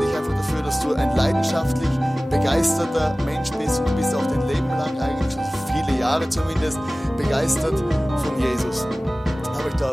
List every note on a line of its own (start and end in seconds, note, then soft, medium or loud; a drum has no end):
0.00 0.45 D3 medium
0.00 0.12 G4 soft
0.00 0.14 G#4 loud
0.00 0.13 B4 medium
0.00 0.13 D5 medium
0.13 0.34 B3 soft
0.13 0.29 F4 soft
0.13 0.34 F4 soft
0.13 0.30 G4 soft
0.13 0.34 G#4 medium
0.13 0.29 B4 soft
0.13 0.28 D5 medium
0.13 cross-stick medium
0.13 closed hi-hat soft
0.27 0.43 G2 medium
0.27 0.47 G4 medium
0.27 0.47 B4 medium
0.27 0.46 D5 medium
0.27 kick medium
0.48 0.77 C2 medium
0.48 1.12 C3 soft
0.48 0.80 E3 medium
0.48 0.80 B3 soft
0.48 0.80 D4 medium
0.48 0.64 E4 soft
0.48 0.65 B4 soft
0.48 0.65 C5 soft
0.48 0.65 G5 soft
0.48 kick medium
0.48 cross-stick medium
0.48 closed hi-hat medium
0.67 0.82 B4 medium
0.67 0.81 C5 medium
0.67 0.82 G5 medium
0.81 1.00 C4 medium
0.81 muted cavaquinho stroke soft
0.81 cross-stick medium
0.81 closed hi-hat soft
0.95 1.11 C2 medium
0.95 1.26 E3 soft
0.95 1.26 B3 medium
0.95 1.27 D4 medium
0.95 1.19 D4 medium
0.95 1.14 B4 medium
0.95 1.15 C5 soft
0.95 1.14 G5 medium
0.95 kick medium
0.95 closed hi-hat soft
1.16 1.80 G2 medium
1.16 1.59 G2 medium
1.16 1.32 E4 soft
1.16 1.52 E4 loud
1.16 1.32 B4 soft
1.16 1.32 C5 soft
1.16 1.32 G5 medium
1.16 kick medium
1.16 cross-stick medium
1.16 closed hi-hat medium
1.33 1.61 E3 medium
1.33 1.61 B3 medium
1.33 1.61 D4 medium
1.33 1.49 B4 medium
1.33 1.50 C5 medium
1.33 1.49 G5 medium
1.49 1.84 B3 medium
1.49 1.82 E4 medium
1.49 1.83 B4 medium
1.49 1.83 G5 medium
1.49 cross-stick medium
1.49 closed hi-hat soft
1.62 1.79 C3 medium
1.62 1.77 E3 medium
1.62 1.77 B3 medium
1.62 1.77 D4 medium
1.62 kick medium
1.62 closed hi-hat soft
1.83 2.47 C3 medium
1.83 2.27 C3 medium
1.83 2.15 E3 medium
1.83 2.15 B3 soft
1.83 2.15 D4 medium
1.83 1.99 E4 soft
1.83 2.00 B4 medium
1.83 2.00 C5 soft
1.83 2.00 G5 medium
1.83 kick medium
1.83 cross-stick medium
1.83 closed hi-hat medium
2.01 2.16 B4 medium
2.01 2.16 C5 medium
2.01 2.16 G5 medium
2.16 2.32 C4 medium
2.16 muted cavaquinho stroke soft
2.16 cross-stick medium
2.16 closed hi-hat soft
2.30 2.46 G2 medium
2.30 2.61 E3 medium
2.30 2.61 B3 medium
2.30 2.61 D4 medium
2.30 2.49 D4 medium
2.30 2.66 B4 medium
2.30 2.66 C5 soft
2.30 2.65 G5 medium
2.30 kick medium
2.50 3.15 G2 medium
2.50 2.80 G2 medium
2.50 2.83 E4 loud
2.50 kick medium
2.50 cross-stick medium
2.50 closed hi-hat medium
2.67 3.13 E3 medium
2.67 3.13 B3 soft
2.67 3.13 D4 medium
2.67 2.83 B4 medium
2.67 2.83 C5 soft
2.67 2.83 G5 medium
2.67 closed hi-hat soft
2.83 3.16 B3 medium
2.83 3.00 E4 soft
2.83 2.99 B4 medium
2.83 2.99 C5 soft
2.83 2.98 G5 soft
2.83 cross-stick medium
2.83 closed hi-hat soft
2.97 3.14 G2 medium
2.97 3.16 B4 medium
2.97 3.17 C5 medium
2.97 3.16 G5 medium
2.97 kick medium
2.97 closed hi-hat soft
3.17 3.47 C2 medium
3.17 3.82 C3 medium
3.17 3.63 E3 medium
3.17 3.63 B3 soft
3.17 3.64 D4 medium
3.17 3.34 E4 soft
3.17 3.34 B4 soft
3.17 3.34 C5 soft
3.17 3.34 G5 soft
3.17 kick medium
3.17 cross-stick medium
3.17 closed hi-hat medium
3.35 3.50 B4 medium
3.35 3.50 C5 medium
3.35 3.50 G5 medium
3.51 3.66 A3 medium
3.51 muted cavaquinho stroke soft
3.51 cross-stick medium
3.51 closed hi-hat soft
3.65 3.81 C2 medium
3.65 4.13 E3 medium
3.65 4.20 B3 medium
3.65 4.13 B3 medium
3.65 4.14 D4 medium
3.65 3.83 B4 medium
3.65 3.84 C5 soft
3.65 3.83 G5 medium
3.65 kick medium
3.85 4.50 G2 soft
3.85 4.29 G2 medium
3.85 4.01 E4 soft
3.85 4.02 B4 soft
3.85 4.01 C5 soft
3.85 4.01 G5 soft
3.85 kick medium
3.85 cross-stick medium
3.85 closed hi-hat medium
4.03 4.17 B4 medium
4.03 4.16 C5 soft
4.03 4.17 G5 medium
4.17 4.39 E3 medium
4.17 4.39 B3 soft
4.17 4.35 C4 medium
4.17 4.39 D4 medium
4.17 4.51 E4 medium
4.17 4.51 B4 medium
4.17 4.51 C5 medium
4.17 4.52 G5 medium
4.17 cross-stick medium
4.17 closed hi-hat soft
4.32 4.49 C3 medium
4.32 4.52 B3 medium
4.32 kick medium
4.52 4.82 C3 medium
4.52 4.85 E3 medium
4.52 5.51 C4 medium
4.52 4.85 D4 medium
4.52 4.68 E4 soft
4.52 4.69 B4 soft
4.52 4.69 C5 soft
4.52 4.68 G5 soft
4.52 kick medium
4.52 cross-stick medium
4.52 closed hi-hat medium
4.70 4.85 B4 medium
4.70 4.85 C5 medium
4.70 4.86 G5 medium
4.70 closed hi-hat soft
4.86 5.17 B2 medium
4.86 muted cavaquinho stroke soft
4.86 cross-stick medium
4.86 closed hi-hat soft
5.01 5.48 E3 medium
5.01 5.48 D4 medium
5.01 5.35 B4 medium
5.01 5.36 C5 soft
5.01 5.35 G5 medium
5.01 kick medium
5.01 closed hi-hat soft
5.20 5.85 G2 soft
5.20 5.51 A2 medium
5.20 kick medium
5.20 cross-stick medium
5.20 closed hi-hat medium
5.38 5.53 B4 medium
5.38 5.52 C5 soft
5.38 5.53 G5 medium
5.38 closed hi-hat soft
5.53 5.84 G2 medium
5.53 5.82 E3 soft
5.53 5.82 B3 soft
5.53 5.83 D4 medium
5.53 5.69 E4 soft
5.53 5.69 B4 soft
5.53 5.69 C5 soft
5.53 5.68 G5 soft
5.53 cross-stick medium
5.53 closed hi-hat soft
5.69 5.86 B4 medium
5.69 5.87 C5 soft
5.69 5.86 G5 medium
5.69 kick medium
5.88 6.52 F2 medium
5.88 6.31 F2 medium
5.88 6.50 D#3 medium
5.88 6.50 G#3 medium
5.88 6.51 C4 medium
5.88 6.04 F4 soft
5.88 6.04 G#4 soft
5.88 6.04 C5 soft
5.88 6.05 D#5 medium
5.88 kick medium
5.88 cross-stick medium
5.88 closed hi-hat medium
6.06 6.20 G#4 soft
6.06 6.21 C5 medium
6.06 6.21 D#5 medium
6.21 muted cavaquinho stroke soft
6.21 cross-stick medium
6.21 closed hi-hat soft
6.35 6.51 F2 medium
6.35 6.54 G#4 medium
6.35 6.54 C5 medium
6.35 6.54 D#5 medium
6.35 kick medium
6.55 6.99 F2 medium
6.55 7.20 C3 medium
6.55 7.18 D#3 medium
6.55 7.18 G#3 medium
6.55 7.18 C4 medium
6.55 6.72 F4 soft
6.55 6.72 G#4 soft
6.55 6.72 C5 soft
6.55 6.72 D#5 medium
6.55 kick medium
6.55 cross-stick medium
6.55 closed hi-hat medium
6.74 6.88 G#4 medium
6.74 6.89 C5 medium
6.74 6.89 D#5 medium
6.88 7.22 F4 medium
6.88 7.22 G#4 medium
6.88 7.22 C5 medium
6.88 7.22 D#5 medium
6.88 cross-stick medium
6.88 closed hi-hat soft
7.02 7.18 F2 medium
7.02 7.25 A#3 medium
7.02 kick medium
7.02 closed hi-hat soft
7.23 7.66 C2 loud
7.23 7.87 F2 medium
7.23 7.55 D#3 medium
7.23 7.43 G#3 medium
7.23 7.55 G#3 medium
7.23 7.55 C4 medium
7.23 7.39 F4 soft
7.23 7.39 G#4 soft
7.23 7.40 C5 medium
7.23 7.40 D#5 medium
7.23 kick medium
7.23 cross-stick medium
7.23 closed hi-hat medium
7.42 7.57 C4 medium
7.42 7.57 G#4 soft
7.42 7.57 C5 medium
7.42 7.57 D#5 medium
7.56 7.70 D#4 medium
7.56 muted cavaquinho stroke soft
7.56 cross-stick medium
7.56 closed hi-hat soft
7.69 7.86 C2 medium
7.69 8.18 D#3 medium
7.69 8.18 G#3 medium
7.69 8.18 C4 medium
7.69 7.82 G4 medium
7.69 8.06 D#5 medium
7.69 kick medium
7.69 closed hi-hat soft
7.73 8.06 G#4 medium
7.73 8.06 C5 medium
7.80 7.92 F4 medium
7.90 8.20 C2 medium
7.90 8.55 C3 medium
7.90 8.10 D#4 medium
7.90 kick medium
7.90 cross-stick medium
7.90 closed hi-hat medium
8.08 8.25 D4 medium
8.08 8.24 G#4 medium
8.08 8.24 C5 medium
8.08 8.24 D#5 medium
8.08 closed hi-hat soft
8.23 8.44 D#3 medium
8.23 8.44 G#3 medium
8.23 8.41 C4 medium
8.23 8.44 C4 medium
8.23 8.40 F4 soft
8.23 8.40 G#4 soft
8.23 8.40 C5 medium
8.23 8.39 D#5 medium
8.23 cross-stick medium
8.23 closed hi-hat soft
8.39 8.61 A#3 medium
8.39 8.57 G#4 medium
8.39 8.57 C5 medium
8.39 8.56 D#5 medium
8.39 kick medium
8.39 closed hi-hat soft
8.58 9.01 B1 loud
8.58 9.22 B2 medium
8.58 9.02 D#3 medium
8.58 9.02 A3 medium
8.58 9.26 A3 medium
8.58 9.02 C4 medium
8.58 8.74 D#4 soft
8.58 8.74 A4 medium
8.58 8.75 B4 soft
8.58 8.75 D#5 medium
8.58 kick medium
8.58 cross-stick medium
8.58 closed hi-hat medium
8.76 8.90 A4 medium
8.76 8.91 B4 medium
8.76 8.91 D#5 medium
8.76 closed hi-hat soft
8.91 muted cavaquinho stroke soft
8.91 cross-stick medium
8.91 closed hi-hat medium
9.05 9.21 B1 medium
9.05 9.24 A4 medium
9.05 9.24 B4 medium
9.05 9.23 D#5 medium
9.05 kick medium
9.25 9.69 B1 medium
9.25 9.90 F#2 medium
9.25 9.88 D#3 medium
9.25 9.88 A3 medium
9.25 9.88 C4 medium
9.25 9.41 D#4 soft
9.25 9.41 A4 soft
9.25 9.42 B4 soft
9.25 9.42 D#5 medium
9.25 kick medium
9.25 cross-stick medium
9.25 closed hi-hat medium
9.43 9.58 A4 medium
9.43 9.58 B4 medium
9.43 9.58 D#5 medium
9.43 closed hi-hat soft
9.58 9.90 D#4 medium
9.58 9.90 A4 medium
9.58 9.90 B4 medium
9.58 9.90 D#5 medium
9.58 cross-stick medium
9.58 closed hi-hat soft
9.72 9.88 B1 medium
9.72 kick medium
9.72 closed hi-hat soft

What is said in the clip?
dich einfach dafür, dass du ein leidenschaftlich begeisterter Mensch bist und du bist auch dein Leben lang eigentlich, schon viele Jahre zumindest, begeistert von Jesus. Habe ich da